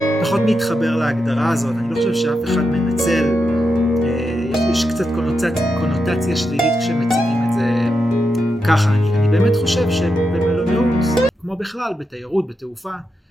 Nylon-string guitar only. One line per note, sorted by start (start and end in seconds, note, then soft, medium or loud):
0.00 0.29 G#2 medium
0.00 0.29 G#3 soft
0.00 0.29 B3 soft
0.00 0.30 D#4 soft
0.00 0.30 G#4 soft
0.36 2.39 A#2 medium
0.36 1.93 A#4 medium
1.41 2.39 F3 soft
1.94 2.39 C#4 soft
1.94 2.39 F4 soft
1.94 2.40 A#4 soft
2.46 4.50 D#3 medium
2.46 2.70 F#3 soft
2.46 2.97 A#3 soft
2.46 3.23 F4 soft
2.46 4.00 F#4 medium
2.71 4.77 F#3 soft
2.98 3.75 A#3 soft
3.24 4.26 F4 soft
3.48 4.51 A#2 medium
3.76 5.04 A#3 medium
4.01 6.06 F#4 soft
4.27 5.29 F4 soft
4.52 6.51 D#3 medium
5.04 5.80 A#3 soft
5.30 6.31 F4 soft
5.54 6.51 A#2 medium
5.80 7.09 A#3 soft
6.08 6.58 F#4 medium
6.32 6.51 F4 medium
6.58 7.58 A#2 medium
6.83 8.56 F3 medium
7.10 7.84 C#4 soft
7.35 8.36 F4 medium
7.59 8.56 A#2 medium
7.85 8.56 C#4 medium
8.11 8.56 G#4 medium
8.38 8.56 F4 soft
8.62 10.59 G#2 medium
8.88 10.59 G#3 medium
9.14 9.89 D#4 soft
9.40 10.15 A#4 medium
9.64 10.59 D#3 medium
9.90 10.60 D#4 soft
10.16 10.41 A#4 medium
10.41 10.68 A#4 medium
10.66 11.29 D#3 medium
10.66 10.90 F#3 medium
10.66 11.16 F4 medium
10.66 11.29 F#4 medium
10.92 11.29 F#3 medium
11.17 11.29 F4 soft